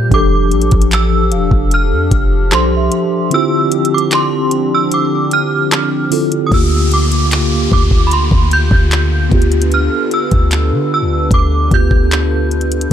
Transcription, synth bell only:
0.14 0.89 D6 medium
0.94 1.75 E6 medium
1.74 2.49 F6 medium
2.55 3.35 C6 medium
3.34 3.89 E6 loud
3.94 4.12 D6 medium
4.14 4.69 C6 medium
4.75 4.94 E6 medium
4.94 6.09 D6 medium
5.33 6.08 F6 loud
6.47 6.53 D#6 medium
6.54 6.68 E6 medium
6.94 7.69 D6 medium
7.73 8.06 D6 medium
8.07 8.13 B5 medium
8.13 8.53 C6 medium
8.53 9.28 G6 loud
9.74 10.14 F6 medium
10.14 10.93 E6 medium
10.94 11.30 E6 medium
11.34 11.70 D6 medium
11.74 12.92 G6 loud

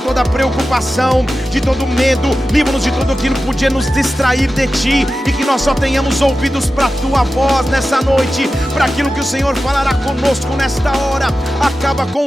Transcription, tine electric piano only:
0.00 0.06 B3 loud
0.00 0.07 E4 medium
0.00 0.08 F#4 medium
0.00 0.28 A4 loud
0.06 0.21 B3 loud
0.06 0.23 E4 medium
0.06 0.23 F#4 medium
0.06 0.24 D5 loud
0.22 0.73 B3 loud
0.22 0.74 E4 medium
0.26 0.75 F#4 medium
0.26 0.76 A4 loud
0.74 1.59 B3 medium
0.74 1.61 E4 medium
0.78 1.62 F#4 medium
0.78 1.63 A4 medium
1.60 2.10 B3 medium
1.60 2.12 E4 medium
1.60 2.13 F#4 medium
1.66 2.14 A4 medium
2.12 2.55 B3 medium
2.12 2.56 E4 medium
2.16 2.57 F#4 medium
2.16 2.58 A4 loud
2.57 2.81 B3 loud
2.57 2.82 E4 medium
2.57 2.82 F#4 medium
2.57 2.83 A4 loud
2.82 2.97 B3 medium
2.82 2.99 E4 medium
2.82 2.99 F#4 medium
2.82 3.00 D5 loud
2.98 3.49 B3 medium
2.98 3.50 D4 medium
2.98 3.51 F#4 medium
3.04 3.52 A4 loud
3.50 4.35 B3 medium
3.50 4.37 D4 medium
3.50 4.38 F#4 medium
3.56 4.39 A4 medium
4.36 4.87 B3 medium
4.36 4.88 D4 medium
4.40 4.89 F#4 medium
4.40 4.90 A4 medium
4.88 5.31 B3 loud
4.88 5.32 D4 medium
4.88 5.33 F#4 medium
4.94 5.34 A4 loud
5.32 5.57 B3 loud
5.32 5.57 D4 medium
5.32 5.58 F#4 medium
5.32 5.58 A4 loud
5.58 5.73 B3 loud
5.58 5.75 D4 medium
5.58 5.75 F#4 medium
5.58 5.76 D5 loud
5.74 6.24 B3 loud
5.74 6.26 D4 medium
5.78 6.27 E4 medium
5.78 6.28 A4 loud
6.25 7.11 B3 medium
6.25 7.12 D4 medium
6.25 7.13 E4 medium
6.31 7.14 A4 medium
7.12 7.63 B3 medium
7.12 7.64 D4 medium
7.16 7.65 E4 medium
7.16 7.66 A4 medium
7.64 8.07 B3 medium
7.64 8.08 D4 medium
7.64 8.09 E4 medium
7.70 8.10 A4 loud
8.08 8.33 B3 loud
8.08 8.33 D4 medium
8.08 8.34 E4 medium
8.08 8.34 A4 loud
8.34 8.49 B3 loud
8.34 8.51 D4 medium
8.34 8.51 E4 medium
8.34 8.52 C5 loud
8.50 9.01 B3 medium
8.50 9.02 E4 medium
8.56 9.04 A4 loud
9.02 9.87 B3 medium
9.02 9.88 E4 medium
9.02 9.89 F#4 medium
9.08 9.90 A4 medium
9.88 10.39 B3 medium
9.88 10.40 E4 medium
9.92 10.41 F#4 medium
9.92 10.42 A4 medium
10.41 10.74 B3 loud
10.41 10.75 E4 medium
10.41 10.76 F#4 medium
10.41 10.76 A4 loud
10.75 11.00 B3 medium
10.75 11.01 E4 medium
10.75 11.01 F#4 medium
10.75 11.01 B4 loud
11.01 11.24 B3 medium
11.01 11.26 E4 medium
11.01 11.27 F#4 medium
11.01 11.27 A4 loud
11.26 11.76 B3 loud
11.26 11.78 E4 medium
11.26 11.79 F#4 medium
11.32 11.80 A4 loud
11.78 12.14 B3 medium
11.78 12.14 E4 medium
11.82 12.14 F#4 medium
11.82 12.14 A4 medium

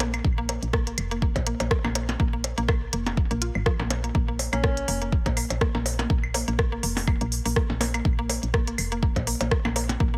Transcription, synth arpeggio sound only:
0.00 0.02 A#3 loud
0.14 0.18 A#3 medium
0.38 0.40 A#3 loud
0.49 0.54 A#3 medium
0.73 0.76 A#3 loud
0.87 0.91 A#3 medium
1.11 1.13 A#3 loud
1.22 1.28 A#3 medium
1.47 1.49 A#3 loud
1.60 1.64 A#3 medium
1.85 1.87 A#3 loud
1.95 2.01 A#3 medium
2.20 2.22 A#3 loud
2.33 2.38 A#3 medium
2.58 2.60 A#3 loud
2.68 2.74 A#3 medium
2.93 2.95 A#3 loud
3.06 3.11 A#3 medium
3.31 3.33 A#3 loud
3.42 3.45 F4 medium
3.66 3.70 F3 loud
3.79 3.82 A#3 loud
4.04 4.08 A#3 medium
4.15 4.17 A#3 loud
4.28 4.33 A#3 medium
4.53 4.55 A#3 loud
4.64 4.69 A#3 medium
4.88 4.90 A#3 loud
5.02 5.06 A#3 medium
5.26 5.28 A#3 loud
5.37 5.42 A#3 medium
5.61 5.63 A#3 loud
5.75 5.79 A#3 medium
5.99 6.01 A#3 loud
6.10 6.15 A#3 medium
6.34 6.36 A#3 loud
6.48 6.52 A#3 medium
6.72 6.74 A#3 loud
6.83 6.88 A#3 medium
7.07 7.10 A#3 loud
7.21 7.25 A#3 medium
7.45 7.47 A#3 loud
7.56 7.62 A#3 medium
7.81 7.83 A#3 loud
7.94 7.99 A#3 medium
8.19 8.21 A#3 loud
8.30 8.35 A#3 medium
8.54 8.56 A#3 loud
8.68 8.72 A#3 medium
8.92 8.94 A#3 loud
9.03 9.08 A#3 medium
9.27 9.29 A#3 loud
9.41 9.45 A#3 medium
9.65 9.67 A#3 loud
9.76 9.81 A#3 medium
10.00 10.02 A#3 loud
10.14 10.18 A#3 medium

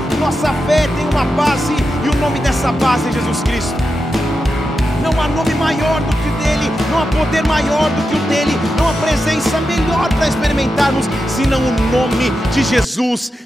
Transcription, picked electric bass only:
0.11 0.32 F1 medium
0.44 0.66 F1 medium
0.78 0.99 A1 medium
1.12 1.33 A1 medium
1.46 1.67 A1 medium
1.78 2.00 F1 medium
2.13 2.34 A1 medium
2.46 2.67 C2 medium
2.78 3.00 D#2 medium
3.13 3.33 D#2 medium
3.46 3.67 E1 medium
3.79 4.00 E1 medium
4.12 4.33 G#1 medium
4.45 4.66 B1 medium
4.79 5.00 G#1 medium
5.13 5.34 G#1 medium
5.46 5.67 E1 medium
5.81 6.12 G#1 medium
6.12 6.33 A1 medium
6.45 6.66 D2 medium
6.79 7.00 C2 loud
7.11 7.33 A1 medium
7.46 7.67 C2 medium
7.80 8.00 E2 medium
8.14 8.34 G2 medium
8.46 8.67 E2 medium
8.79 9.00 A1 medium
9.12 9.33 A1 medium
9.45 9.66 D2 medium
9.78 9.99 E2 medium
10.11 10.33 D2 medium
10.44 10.66 C2 medium
10.79 11.00 A1 medium
11.13 11.33 A1 medium
11.45 11.66 C2 medium
11.78 11.99 D2 medium
12.12 12.33 C2 medium
12.45 12.66 A1 medium
12.79 12.85 C2 medium

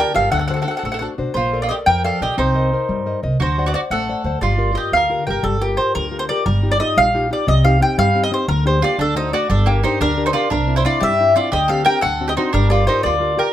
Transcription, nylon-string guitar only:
0.00 0.14 D3 medium
0.00 0.13 F4 soft
0.00 0.14 G4 soft
0.00 0.14 A#4 soft
0.14 0.28 F4 soft
0.14 0.29 G4 soft
0.14 0.29 A#4 soft
0.31 0.65 D3 medium
0.50 0.66 D4 soft
0.50 0.67 F#4 soft
0.50 0.67 C5 soft
0.67 0.94 D4 soft
0.67 0.95 F#4 soft
0.67 0.95 C5 soft
0.85 1.18 A3 medium
1.01 1.17 D4 soft
1.01 1.17 F#4 soft
1.01 1.18 C5 soft
1.18 1.32 D4 soft
1.18 1.32 F#4 soft
1.18 1.32 C5 soft
1.35 1.69 A#3 medium
1.53 1.69 A4 soft
1.53 1.69 A#4 soft
1.53 1.70 D5 soft
1.70 1.97 A4 soft
1.70 1.98 A#4 soft
1.70 1.98 D5 soft
1.87 2.20 F3 medium
2.04 2.19 A4 soft
2.04 2.20 A#4 soft
2.04 2.20 D5 soft
2.21 2.34 A4 soft
2.21 2.35 A#4 soft
2.21 2.35 D5 soft
2.37 2.71 C4 medium
2.55 2.72 A#4 soft
2.55 2.73 C5 soft
2.55 2.73 D#5 soft
2.73 3.00 A#4 soft
2.73 3.00 C5 soft
2.73 3.00 D#5 soft
2.89 3.22 G3 medium
3.06 3.22 A#4 soft
3.06 3.22 C5 soft
3.06 3.22 D#5 soft
3.23 3.36 A#4 soft
3.23 3.37 C5 soft
3.23 3.37 D#5 medium
3.40 3.73 D4 medium
3.58 3.73 C5 soft
3.58 3.73 D5 soft
3.58 3.74 F#5 medium
3.74 4.01 C5 soft
3.74 4.01 D5 soft
3.74 4.02 F#5 soft
3.93 4.25 A3 medium
4.09 4.24 C5 soft
4.09 4.25 D5 soft
4.09 4.25 F#5 soft
4.25 4.39 C5 soft
4.25 4.39 D5 soft
4.25 4.39 F#5 soft
4.42 4.58 G3 medium
4.58 4.73 F4 soft
4.58 4.73 G4 soft
4.58 4.74 A#4 soft
4.74 5.02 F4 soft
4.74 5.02 G4 soft
4.74 5.03 A#4 soft
4.93 5.26 D3 medium
5.10 5.26 F4 soft
5.10 5.26 G4 soft
5.10 5.26 A#4 soft
5.27 5.40 F4 soft
5.27 5.41 G4 soft
5.27 5.41 A#4 soft
5.43 5.60 G3 medium
5.61 5.77 F4 soft
5.61 5.78 G4 soft
5.61 5.78 A#4 medium
5.78 6.05 F4 soft
5.78 6.06 G4 soft
5.78 6.06 A#4 soft
5.96 6.28 D3 medium
6.11 6.29 F4 soft
6.11 6.29 G4 soft
6.11 6.29 A#4 soft
6.30 6.43 F4 soft
6.30 6.43 G4 soft
6.30 6.43 A#4 soft
6.47 6.79 G3 medium
6.63 6.79 D#4 soft
6.63 6.80 F4 soft
6.63 6.80 G4 soft
6.80 7.07 D#4 soft
6.80 7.08 F4 soft
6.80 7.08 G4 soft
6.97 7.30 G3 medium
7.14 7.29 D#4 soft
7.14 7.30 F4 soft
7.14 7.30 G4 soft
7.30 7.44 D#4 soft
7.30 7.44 F4 soft
7.30 7.44 G4 soft
7.47 7.80 C3 medium
7.65 7.79 C4 soft
7.65 7.79 D#4 soft
7.65 7.80 G4 medium
7.80 8.07 C4 soft
7.80 8.08 D#4 soft
7.80 8.08 G4 soft
7.98 8.31 G3 medium
8.15 8.30 C4 soft
8.15 8.31 D#4 soft
8.15 8.31 G4 soft
8.31 8.45 C4 soft
8.31 8.45 D#4 soft
8.31 8.46 G4 soft
8.48 8.81 D3 medium
8.65 8.80 A#3 soft
8.65 8.81 D4 soft
8.65 8.82 G4 soft
8.82 8.95 A#3 soft
8.82 8.96 D4 soft
8.82 8.96 G4 soft
8.99 9.32 D3 medium
9.15 9.32 A3 soft
9.15 9.32 D4 soft
9.15 9.32 F#4 soft
9.33 9.46 A3 soft
9.33 9.47 D4 soft
9.33 9.47 F#4 soft
9.50 9.83 G3 medium
9.66 9.82 D4 soft
9.66 9.83 G4 soft
9.66 9.83 A#4 medium
9.83 10.11 D4 soft
9.83 10.11 G4 soft
9.83 10.11 A#4 soft
10.01 10.34 D3 medium
10.17 10.33 D4 soft
10.17 10.33 G4 soft
10.17 10.34 A#4 soft
10.34 10.47 D4 soft
10.34 10.48 G4 soft
10.34 10.48 A#4 soft
10.51 10.84 C3 medium
10.67 10.83 C4 soft
10.67 10.84 D4 soft
10.67 10.84 E4 medium
10.84 11.12 C4 soft
10.84 11.12 D4 soft
10.84 11.12 E4 medium
11.01 11.34 G3 medium
11.19 11.34 C4 soft
11.19 11.35 D4 soft
11.19 11.35 E4 soft
11.35 11.49 C4 soft
11.35 11.49 D4 soft
11.35 11.49 E4 soft
11.52 11.85 D3 medium
11.69 11.85 C4 medium
11.69 11.85 D4 soft
11.69 11.86 G4 medium
11.86 11.99 C4 soft
11.86 11.99 D4 soft
11.86 12.00 G4 soft
12.03 12.36 D3 medium
12.21 12.36 C4 soft
12.21 12.37 D4 soft
12.21 12.37 F#4 soft
12.37 12.50 C4 soft
12.37 12.51 D4 soft
12.37 12.51 F#4 medium
12.54 12.87 G3 medium
12.70 12.85 F4 soft
12.70 12.86 G4 soft
12.70 12.87 A#4 soft
12.87 13.14 F4 soft
12.87 13.15 G4 soft
12.87 13.15 A#4 soft
13.03 13.37 D3 medium
13.20 13.36 F4 soft
13.20 13.36 G4 soft
13.20 13.37 A#4 soft
13.37 13.51 F4 soft
13.37 13.52 G4 soft
13.37 13.52 A#4 soft

